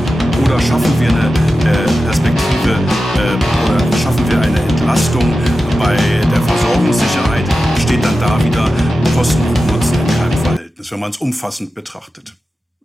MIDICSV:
0, 0, Header, 1, 4, 480
1, 0, Start_track
1, 0, Key_signature, -6, "minor"
1, 0, Tempo, 512383
1, 1277, Time_signature, 4, 2, 24, 8
1, 9898, End_track
2, 0, Start_track
2, 0, Title_t, "Distorted electric guitar"
2, 0, Program_c, 0, 30
2, 58, Note_on_c, 0, 46, 62
2, 67, Note_on_c, 0, 39, 53
2, 179, Note_off_c, 0, 46, 0
2, 183, Note_off_c, 0, 39, 0
2, 190, Note_on_c, 0, 46, 74
2, 194, Note_on_c, 0, 39, 59
2, 293, Note_off_c, 0, 39, 0
2, 297, Note_off_c, 0, 46, 0
2, 304, Note_on_c, 0, 39, 72
2, 308, Note_on_c, 0, 46, 87
2, 520, Note_off_c, 0, 46, 0
2, 521, Note_off_c, 0, 39, 0
2, 532, Note_on_c, 0, 39, 69
2, 532, Note_on_c, 0, 46, 77
2, 650, Note_off_c, 0, 39, 0
2, 650, Note_off_c, 0, 46, 0
2, 661, Note_on_c, 0, 39, 67
2, 661, Note_on_c, 0, 46, 70
2, 757, Note_off_c, 0, 39, 0
2, 764, Note_off_c, 0, 46, 0
2, 769, Note_on_c, 0, 39, 67
2, 775, Note_on_c, 0, 46, 81
2, 999, Note_off_c, 0, 39, 0
2, 1002, Note_off_c, 0, 46, 0
2, 1018, Note_on_c, 0, 39, 56
2, 1018, Note_on_c, 0, 46, 78
2, 1121, Note_off_c, 0, 46, 0
2, 1126, Note_off_c, 0, 39, 0
2, 1132, Note_on_c, 0, 46, 78
2, 1137, Note_on_c, 0, 39, 69
2, 1246, Note_off_c, 0, 46, 0
2, 1248, Note_off_c, 0, 39, 0
2, 1257, Note_on_c, 0, 46, 76
2, 1259, Note_on_c, 0, 39, 74
2, 1478, Note_off_c, 0, 46, 0
2, 1484, Note_off_c, 0, 39, 0
2, 1489, Note_on_c, 0, 46, 73
2, 1496, Note_on_c, 0, 39, 69
2, 1612, Note_off_c, 0, 39, 0
2, 1612, Note_off_c, 0, 46, 0
2, 1623, Note_on_c, 0, 39, 60
2, 1623, Note_on_c, 0, 46, 75
2, 1722, Note_off_c, 0, 39, 0
2, 1725, Note_off_c, 0, 46, 0
2, 1733, Note_on_c, 0, 39, 68
2, 1736, Note_on_c, 0, 46, 70
2, 1961, Note_off_c, 0, 39, 0
2, 1962, Note_off_c, 0, 46, 0
2, 1973, Note_on_c, 0, 46, 62
2, 1979, Note_on_c, 0, 39, 53
2, 2087, Note_off_c, 0, 46, 0
2, 2091, Note_off_c, 0, 39, 0
2, 2099, Note_on_c, 0, 46, 79
2, 2103, Note_on_c, 0, 39, 61
2, 2205, Note_off_c, 0, 39, 0
2, 2209, Note_on_c, 0, 42, 79
2, 2211, Note_off_c, 0, 46, 0
2, 2214, Note_on_c, 0, 49, 83
2, 2219, Note_on_c, 0, 54, 90
2, 2443, Note_off_c, 0, 42, 0
2, 2443, Note_off_c, 0, 49, 0
2, 2453, Note_off_c, 0, 54, 0
2, 2454, Note_on_c, 0, 42, 63
2, 2454, Note_on_c, 0, 49, 70
2, 2563, Note_off_c, 0, 49, 0
2, 2568, Note_off_c, 0, 42, 0
2, 2574, Note_on_c, 0, 49, 73
2, 2579, Note_on_c, 0, 42, 54
2, 2690, Note_off_c, 0, 49, 0
2, 2694, Note_on_c, 0, 47, 84
2, 2696, Note_on_c, 0, 54, 81
2, 2702, Note_on_c, 0, 59, 77
2, 2708, Note_off_c, 0, 42, 0
2, 2929, Note_off_c, 0, 54, 0
2, 2931, Note_off_c, 0, 47, 0
2, 2935, Note_off_c, 0, 59, 0
2, 2940, Note_on_c, 0, 54, 70
2, 2949, Note_on_c, 0, 47, 62
2, 3055, Note_off_c, 0, 54, 0
2, 3058, Note_off_c, 0, 47, 0
2, 3066, Note_on_c, 0, 54, 82
2, 3069, Note_on_c, 0, 47, 62
2, 3191, Note_off_c, 0, 54, 0
2, 3193, Note_off_c, 0, 47, 0
2, 3195, Note_on_c, 0, 39, 80
2, 3200, Note_on_c, 0, 46, 91
2, 3202, Note_on_c, 0, 51, 84
2, 3421, Note_off_c, 0, 39, 0
2, 3424, Note_off_c, 0, 46, 0
2, 3425, Note_off_c, 0, 51, 0
2, 3441, Note_on_c, 0, 46, 80
2, 3446, Note_on_c, 0, 39, 74
2, 3548, Note_off_c, 0, 46, 0
2, 3552, Note_off_c, 0, 39, 0
2, 3559, Note_on_c, 0, 46, 65
2, 3563, Note_on_c, 0, 39, 65
2, 3670, Note_off_c, 0, 39, 0
2, 3678, Note_off_c, 0, 46, 0
2, 3681, Note_on_c, 0, 39, 67
2, 3688, Note_on_c, 0, 46, 77
2, 3895, Note_off_c, 0, 39, 0
2, 3898, Note_off_c, 0, 46, 0
2, 3916, Note_on_c, 0, 46, 64
2, 3923, Note_on_c, 0, 39, 55
2, 4019, Note_off_c, 0, 46, 0
2, 4028, Note_off_c, 0, 39, 0
2, 4030, Note_on_c, 0, 46, 68
2, 4039, Note_on_c, 0, 39, 61
2, 4128, Note_off_c, 0, 39, 0
2, 4133, Note_off_c, 0, 46, 0
2, 4139, Note_on_c, 0, 39, 78
2, 4144, Note_on_c, 0, 46, 82
2, 4364, Note_off_c, 0, 39, 0
2, 4366, Note_off_c, 0, 46, 0
2, 4392, Note_on_c, 0, 46, 78
2, 4393, Note_on_c, 0, 39, 64
2, 4505, Note_off_c, 0, 46, 0
2, 4509, Note_off_c, 0, 39, 0
2, 4516, Note_on_c, 0, 46, 66
2, 4521, Note_on_c, 0, 39, 62
2, 4620, Note_off_c, 0, 46, 0
2, 4621, Note_off_c, 0, 39, 0
2, 4631, Note_on_c, 0, 46, 73
2, 4632, Note_on_c, 0, 39, 72
2, 4850, Note_off_c, 0, 39, 0
2, 4850, Note_off_c, 0, 46, 0
2, 4877, Note_on_c, 0, 46, 77
2, 4878, Note_on_c, 0, 39, 64
2, 4981, Note_off_c, 0, 46, 0
2, 4983, Note_off_c, 0, 39, 0
2, 4992, Note_on_c, 0, 46, 82
2, 4994, Note_on_c, 0, 39, 67
2, 5091, Note_off_c, 0, 39, 0
2, 5097, Note_off_c, 0, 46, 0
2, 5102, Note_on_c, 0, 39, 66
2, 5108, Note_on_c, 0, 46, 74
2, 5325, Note_off_c, 0, 39, 0
2, 5328, Note_off_c, 0, 46, 0
2, 5347, Note_on_c, 0, 39, 62
2, 5347, Note_on_c, 0, 46, 76
2, 5440, Note_off_c, 0, 46, 0
2, 5450, Note_off_c, 0, 39, 0
2, 5451, Note_on_c, 0, 46, 77
2, 5461, Note_on_c, 0, 39, 61
2, 5561, Note_off_c, 0, 39, 0
2, 5561, Note_off_c, 0, 46, 0
2, 5572, Note_on_c, 0, 39, 59
2, 5573, Note_on_c, 0, 46, 66
2, 5800, Note_off_c, 0, 39, 0
2, 5800, Note_off_c, 0, 46, 0
2, 5829, Note_on_c, 0, 46, 65
2, 5830, Note_on_c, 0, 39, 49
2, 5929, Note_off_c, 0, 46, 0
2, 5938, Note_off_c, 0, 39, 0
2, 5940, Note_on_c, 0, 46, 77
2, 5949, Note_on_c, 0, 39, 67
2, 6057, Note_off_c, 0, 46, 0
2, 6068, Note_on_c, 0, 46, 88
2, 6073, Note_off_c, 0, 39, 0
2, 6076, Note_on_c, 0, 53, 88
2, 6079, Note_on_c, 0, 58, 93
2, 6297, Note_off_c, 0, 46, 0
2, 6299, Note_off_c, 0, 53, 0
2, 6303, Note_off_c, 0, 58, 0
2, 6311, Note_on_c, 0, 53, 84
2, 6320, Note_on_c, 0, 46, 75
2, 6424, Note_off_c, 0, 53, 0
2, 6428, Note_off_c, 0, 46, 0
2, 6436, Note_on_c, 0, 53, 75
2, 6439, Note_on_c, 0, 46, 59
2, 6546, Note_on_c, 0, 42, 85
2, 6554, Note_off_c, 0, 46, 0
2, 6556, Note_off_c, 0, 53, 0
2, 6557, Note_on_c, 0, 49, 85
2, 6562, Note_on_c, 0, 54, 86
2, 6774, Note_off_c, 0, 49, 0
2, 6776, Note_off_c, 0, 42, 0
2, 6784, Note_off_c, 0, 54, 0
2, 6785, Note_on_c, 0, 49, 73
2, 6788, Note_on_c, 0, 42, 63
2, 6886, Note_off_c, 0, 49, 0
2, 6890, Note_off_c, 0, 42, 0
2, 6897, Note_on_c, 0, 49, 83
2, 6901, Note_on_c, 0, 42, 70
2, 7010, Note_off_c, 0, 42, 0
2, 7013, Note_on_c, 0, 39, 86
2, 7019, Note_off_c, 0, 49, 0
2, 7023, Note_on_c, 0, 46, 90
2, 7028, Note_on_c, 0, 51, 91
2, 7250, Note_off_c, 0, 39, 0
2, 7250, Note_off_c, 0, 46, 0
2, 7257, Note_off_c, 0, 51, 0
2, 7261, Note_on_c, 0, 46, 85
2, 7266, Note_on_c, 0, 39, 65
2, 7360, Note_off_c, 0, 46, 0
2, 7364, Note_off_c, 0, 39, 0
2, 7371, Note_on_c, 0, 46, 75
2, 7375, Note_on_c, 0, 39, 65
2, 7479, Note_off_c, 0, 39, 0
2, 7484, Note_off_c, 0, 46, 0
2, 7490, Note_on_c, 0, 39, 65
2, 7495, Note_on_c, 0, 46, 71
2, 7715, Note_off_c, 0, 46, 0
2, 7719, Note_off_c, 0, 39, 0
2, 7726, Note_on_c, 0, 46, 68
2, 7731, Note_on_c, 0, 39, 60
2, 7845, Note_off_c, 0, 46, 0
2, 7852, Note_off_c, 0, 39, 0
2, 7857, Note_on_c, 0, 46, 80
2, 7863, Note_on_c, 0, 39, 60
2, 7965, Note_off_c, 0, 39, 0
2, 7966, Note_off_c, 0, 46, 0
2, 7976, Note_on_c, 0, 39, 73
2, 7977, Note_on_c, 0, 46, 79
2, 8201, Note_off_c, 0, 39, 0
2, 8202, Note_off_c, 0, 46, 0
2, 8213, Note_on_c, 0, 46, 82
2, 8220, Note_on_c, 0, 39, 62
2, 8321, Note_off_c, 0, 46, 0
2, 8323, Note_off_c, 0, 39, 0
2, 8332, Note_on_c, 0, 46, 78
2, 8334, Note_on_c, 0, 39, 61
2, 8444, Note_off_c, 0, 39, 0
2, 8445, Note_off_c, 0, 46, 0
2, 8456, Note_on_c, 0, 39, 79
2, 8457, Note_on_c, 0, 46, 80
2, 8675, Note_off_c, 0, 46, 0
2, 8681, Note_off_c, 0, 39, 0
2, 8687, Note_on_c, 0, 46, 74
2, 8692, Note_on_c, 0, 39, 64
2, 8799, Note_off_c, 0, 46, 0
2, 8803, Note_off_c, 0, 39, 0
2, 8810, Note_on_c, 0, 46, 79
2, 8814, Note_on_c, 0, 39, 69
2, 8936, Note_off_c, 0, 39, 0
2, 8942, Note_off_c, 0, 46, 0
2, 8948, Note_on_c, 0, 39, 81
2, 8953, Note_on_c, 0, 46, 83
2, 9167, Note_off_c, 0, 39, 0
2, 9169, Note_off_c, 0, 46, 0
2, 9187, Note_on_c, 0, 46, 77
2, 9191, Note_on_c, 0, 39, 67
2, 9292, Note_off_c, 0, 46, 0
2, 9296, Note_off_c, 0, 39, 0
2, 9303, Note_on_c, 0, 46, 72
2, 9307, Note_on_c, 0, 39, 59
2, 9407, Note_off_c, 0, 39, 0
2, 9414, Note_off_c, 0, 46, 0
2, 9418, Note_on_c, 0, 39, 69
2, 9425, Note_on_c, 0, 46, 66
2, 9642, Note_off_c, 0, 39, 0
2, 9645, Note_off_c, 0, 46, 0
2, 9656, Note_on_c, 0, 46, 69
2, 9663, Note_on_c, 0, 39, 56
2, 9763, Note_off_c, 0, 46, 0
2, 9771, Note_off_c, 0, 39, 0
2, 9775, Note_on_c, 0, 46, 81
2, 9782, Note_on_c, 0, 39, 58
2, 9898, Note_off_c, 0, 39, 0
2, 9898, Note_off_c, 0, 46, 0
2, 9898, End_track
3, 0, Start_track
3, 0, Title_t, "Picked electric bass"
3, 0, Program_c, 1, 34
3, 73, Note_on_c, 1, 27, 75
3, 259, Note_off_c, 1, 27, 0
3, 306, Note_on_c, 1, 27, 77
3, 494, Note_off_c, 1, 27, 0
3, 552, Note_on_c, 1, 27, 85
3, 738, Note_off_c, 1, 27, 0
3, 797, Note_on_c, 1, 27, 84
3, 981, Note_off_c, 1, 27, 0
3, 1029, Note_on_c, 1, 27, 90
3, 1216, Note_off_c, 1, 27, 0
3, 1271, Note_on_c, 1, 27, 100
3, 1457, Note_off_c, 1, 27, 0
3, 1512, Note_on_c, 1, 27, 65
3, 1698, Note_off_c, 1, 27, 0
3, 1769, Note_on_c, 1, 27, 101
3, 1948, Note_off_c, 1, 27, 0
3, 1994, Note_on_c, 1, 29, 73
3, 2179, Note_off_c, 1, 29, 0
3, 2240, Note_on_c, 1, 30, 64
3, 2423, Note_off_c, 1, 30, 0
3, 2482, Note_on_c, 1, 30, 90
3, 2664, Note_off_c, 1, 30, 0
3, 2726, Note_on_c, 1, 35, 98
3, 2907, Note_off_c, 1, 35, 0
3, 2955, Note_on_c, 1, 35, 77
3, 3140, Note_off_c, 1, 35, 0
3, 3201, Note_on_c, 1, 27, 93
3, 3384, Note_off_c, 1, 27, 0
3, 3430, Note_on_c, 1, 27, 76
3, 3617, Note_off_c, 1, 27, 0
3, 3679, Note_on_c, 1, 27, 96
3, 3862, Note_off_c, 1, 27, 0
3, 3917, Note_on_c, 1, 27, 84
3, 4101, Note_off_c, 1, 27, 0
3, 4154, Note_on_c, 1, 27, 65
3, 4339, Note_off_c, 1, 27, 0
3, 4399, Note_on_c, 1, 27, 87
3, 4582, Note_off_c, 1, 27, 0
3, 4635, Note_on_c, 1, 27, 98
3, 4820, Note_off_c, 1, 27, 0
3, 4877, Note_on_c, 1, 27, 92
3, 5061, Note_off_c, 1, 27, 0
3, 5119, Note_on_c, 1, 27, 95
3, 5302, Note_off_c, 1, 27, 0
3, 5354, Note_on_c, 1, 27, 68
3, 5539, Note_off_c, 1, 27, 0
3, 5587, Note_on_c, 1, 27, 98
3, 5775, Note_off_c, 1, 27, 0
3, 5837, Note_on_c, 1, 33, 84
3, 6021, Note_off_c, 1, 33, 0
3, 6073, Note_on_c, 1, 34, 77
3, 6258, Note_off_c, 1, 34, 0
3, 6319, Note_on_c, 1, 34, 77
3, 6502, Note_off_c, 1, 34, 0
3, 6545, Note_on_c, 1, 30, 94
3, 6734, Note_off_c, 1, 30, 0
3, 6793, Note_on_c, 1, 30, 89
3, 6978, Note_off_c, 1, 30, 0
3, 7032, Note_on_c, 1, 27, 102
3, 7218, Note_off_c, 1, 27, 0
3, 7280, Note_on_c, 1, 27, 70
3, 7463, Note_off_c, 1, 27, 0
3, 7503, Note_on_c, 1, 27, 95
3, 7692, Note_off_c, 1, 27, 0
3, 7755, Note_on_c, 1, 27, 80
3, 7939, Note_off_c, 1, 27, 0
3, 8001, Note_on_c, 1, 27, 73
3, 8183, Note_off_c, 1, 27, 0
3, 8234, Note_on_c, 1, 27, 94
3, 8419, Note_off_c, 1, 27, 0
3, 8471, Note_on_c, 1, 27, 91
3, 8656, Note_off_c, 1, 27, 0
3, 8721, Note_on_c, 1, 27, 82
3, 8903, Note_off_c, 1, 27, 0
3, 8956, Note_on_c, 1, 27, 95
3, 9139, Note_off_c, 1, 27, 0
3, 9199, Note_on_c, 1, 27, 76
3, 9381, Note_off_c, 1, 27, 0
3, 9420, Note_on_c, 1, 27, 94
3, 9610, Note_off_c, 1, 27, 0
3, 9679, Note_on_c, 1, 27, 75
3, 9861, Note_off_c, 1, 27, 0
3, 9898, End_track
4, 0, Start_track
4, 0, Title_t, "Drums"
4, 71, Note_on_c, 9, 36, 76
4, 164, Note_off_c, 9, 36, 0
4, 189, Note_on_c, 9, 36, 80
4, 283, Note_off_c, 9, 36, 0
4, 311, Note_on_c, 9, 36, 80
4, 315, Note_on_c, 9, 46, 44
4, 405, Note_off_c, 9, 36, 0
4, 409, Note_off_c, 9, 46, 0
4, 429, Note_on_c, 9, 36, 89
4, 523, Note_off_c, 9, 36, 0
4, 551, Note_on_c, 9, 36, 85
4, 645, Note_off_c, 9, 36, 0
4, 788, Note_on_c, 9, 46, 45
4, 796, Note_on_c, 9, 38, 102
4, 882, Note_off_c, 9, 46, 0
4, 890, Note_off_c, 9, 38, 0
4, 1029, Note_on_c, 9, 36, 81
4, 1123, Note_off_c, 9, 36, 0
4, 1271, Note_on_c, 9, 36, 118
4, 1272, Note_on_c, 9, 46, 58
4, 1364, Note_off_c, 9, 36, 0
4, 1366, Note_off_c, 9, 46, 0
4, 1389, Note_on_c, 9, 36, 86
4, 1483, Note_off_c, 9, 36, 0
4, 1511, Note_on_c, 9, 36, 75
4, 1605, Note_off_c, 9, 36, 0
4, 1632, Note_on_c, 9, 36, 81
4, 1725, Note_off_c, 9, 36, 0
4, 1752, Note_on_c, 9, 46, 52
4, 1760, Note_on_c, 9, 38, 90
4, 1846, Note_off_c, 9, 46, 0
4, 1854, Note_off_c, 9, 38, 0
4, 1993, Note_on_c, 9, 36, 80
4, 2086, Note_off_c, 9, 36, 0
4, 2115, Note_on_c, 9, 36, 73
4, 2209, Note_off_c, 9, 36, 0
4, 2235, Note_on_c, 9, 36, 86
4, 2239, Note_on_c, 9, 46, 58
4, 2329, Note_off_c, 9, 36, 0
4, 2332, Note_off_c, 9, 46, 0
4, 2357, Note_on_c, 9, 36, 88
4, 2450, Note_off_c, 9, 36, 0
4, 2476, Note_on_c, 9, 36, 83
4, 2570, Note_off_c, 9, 36, 0
4, 2719, Note_on_c, 9, 46, 50
4, 2727, Note_on_c, 9, 38, 89
4, 2812, Note_off_c, 9, 46, 0
4, 2821, Note_off_c, 9, 38, 0
4, 2956, Note_on_c, 9, 36, 74
4, 3050, Note_off_c, 9, 36, 0
4, 3196, Note_on_c, 9, 36, 113
4, 3199, Note_on_c, 9, 46, 56
4, 3289, Note_off_c, 9, 36, 0
4, 3292, Note_off_c, 9, 46, 0
4, 3315, Note_on_c, 9, 36, 81
4, 3409, Note_off_c, 9, 36, 0
4, 3436, Note_on_c, 9, 36, 75
4, 3529, Note_off_c, 9, 36, 0
4, 3554, Note_on_c, 9, 36, 82
4, 3647, Note_off_c, 9, 36, 0
4, 3667, Note_on_c, 9, 46, 52
4, 3676, Note_on_c, 9, 38, 101
4, 3761, Note_off_c, 9, 46, 0
4, 3769, Note_off_c, 9, 38, 0
4, 3914, Note_on_c, 9, 36, 70
4, 4008, Note_off_c, 9, 36, 0
4, 4035, Note_on_c, 9, 36, 81
4, 4129, Note_off_c, 9, 36, 0
4, 4155, Note_on_c, 9, 46, 45
4, 4156, Note_on_c, 9, 36, 79
4, 4249, Note_off_c, 9, 46, 0
4, 4250, Note_off_c, 9, 36, 0
4, 4277, Note_on_c, 9, 36, 88
4, 4370, Note_off_c, 9, 36, 0
4, 4399, Note_on_c, 9, 36, 75
4, 4493, Note_off_c, 9, 36, 0
4, 4641, Note_on_c, 9, 46, 46
4, 4650, Note_on_c, 9, 38, 100
4, 4735, Note_off_c, 9, 46, 0
4, 4744, Note_off_c, 9, 38, 0
4, 4879, Note_on_c, 9, 36, 77
4, 4973, Note_off_c, 9, 36, 0
4, 5118, Note_on_c, 9, 36, 115
4, 5124, Note_on_c, 9, 46, 63
4, 5212, Note_off_c, 9, 36, 0
4, 5218, Note_off_c, 9, 46, 0
4, 5238, Note_on_c, 9, 36, 81
4, 5332, Note_off_c, 9, 36, 0
4, 5357, Note_on_c, 9, 36, 78
4, 5450, Note_off_c, 9, 36, 0
4, 5477, Note_on_c, 9, 36, 72
4, 5570, Note_off_c, 9, 36, 0
4, 5599, Note_on_c, 9, 46, 49
4, 5607, Note_on_c, 9, 38, 101
4, 5692, Note_off_c, 9, 46, 0
4, 5701, Note_off_c, 9, 38, 0
4, 5835, Note_on_c, 9, 36, 77
4, 5928, Note_off_c, 9, 36, 0
4, 5957, Note_on_c, 9, 36, 83
4, 6050, Note_off_c, 9, 36, 0
4, 6075, Note_on_c, 9, 36, 92
4, 6075, Note_on_c, 9, 46, 49
4, 6169, Note_off_c, 9, 36, 0
4, 6169, Note_off_c, 9, 46, 0
4, 6196, Note_on_c, 9, 36, 84
4, 6289, Note_off_c, 9, 36, 0
4, 6316, Note_on_c, 9, 36, 79
4, 6410, Note_off_c, 9, 36, 0
4, 6564, Note_on_c, 9, 46, 57
4, 6572, Note_on_c, 9, 38, 99
4, 6658, Note_off_c, 9, 46, 0
4, 6666, Note_off_c, 9, 38, 0
4, 6795, Note_on_c, 9, 36, 83
4, 6889, Note_off_c, 9, 36, 0
4, 7034, Note_on_c, 9, 36, 121
4, 7038, Note_on_c, 9, 46, 57
4, 7128, Note_off_c, 9, 36, 0
4, 7132, Note_off_c, 9, 46, 0
4, 7155, Note_on_c, 9, 36, 82
4, 7249, Note_off_c, 9, 36, 0
4, 7275, Note_on_c, 9, 36, 83
4, 7369, Note_off_c, 9, 36, 0
4, 7396, Note_on_c, 9, 36, 91
4, 7489, Note_off_c, 9, 36, 0
4, 7519, Note_on_c, 9, 46, 52
4, 7527, Note_on_c, 9, 38, 93
4, 7612, Note_off_c, 9, 46, 0
4, 7621, Note_off_c, 9, 38, 0
4, 7755, Note_on_c, 9, 36, 82
4, 7848, Note_off_c, 9, 36, 0
4, 7875, Note_on_c, 9, 36, 75
4, 7969, Note_off_c, 9, 36, 0
4, 7995, Note_on_c, 9, 36, 79
4, 7997, Note_on_c, 9, 46, 46
4, 8088, Note_off_c, 9, 36, 0
4, 8090, Note_off_c, 9, 46, 0
4, 8116, Note_on_c, 9, 36, 87
4, 8210, Note_off_c, 9, 36, 0
4, 8235, Note_on_c, 9, 36, 82
4, 8329, Note_off_c, 9, 36, 0
4, 8476, Note_on_c, 9, 46, 48
4, 8484, Note_on_c, 9, 38, 105
4, 8570, Note_off_c, 9, 46, 0
4, 8578, Note_off_c, 9, 38, 0
4, 8714, Note_on_c, 9, 36, 77
4, 8807, Note_off_c, 9, 36, 0
4, 8952, Note_on_c, 9, 46, 62
4, 8953, Note_on_c, 9, 36, 108
4, 9046, Note_off_c, 9, 46, 0
4, 9047, Note_off_c, 9, 36, 0
4, 9075, Note_on_c, 9, 36, 87
4, 9169, Note_off_c, 9, 36, 0
4, 9196, Note_on_c, 9, 36, 79
4, 9289, Note_off_c, 9, 36, 0
4, 9315, Note_on_c, 9, 36, 79
4, 9409, Note_off_c, 9, 36, 0
4, 9443, Note_on_c, 9, 46, 54
4, 9451, Note_on_c, 9, 38, 107
4, 9536, Note_off_c, 9, 46, 0
4, 9545, Note_off_c, 9, 38, 0
4, 9674, Note_on_c, 9, 36, 75
4, 9767, Note_off_c, 9, 36, 0
4, 9791, Note_on_c, 9, 36, 80
4, 9885, Note_off_c, 9, 36, 0
4, 9898, End_track
0, 0, End_of_file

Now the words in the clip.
oder schaffen wir eine äh, Perspektive äh, oder schaffen wir eine Entlastung bei der Versorgungssicherheit, besteht dann da wieder Kosten und Nutzen in keinem Verhältnis, wenn man es umfassend betrachtet.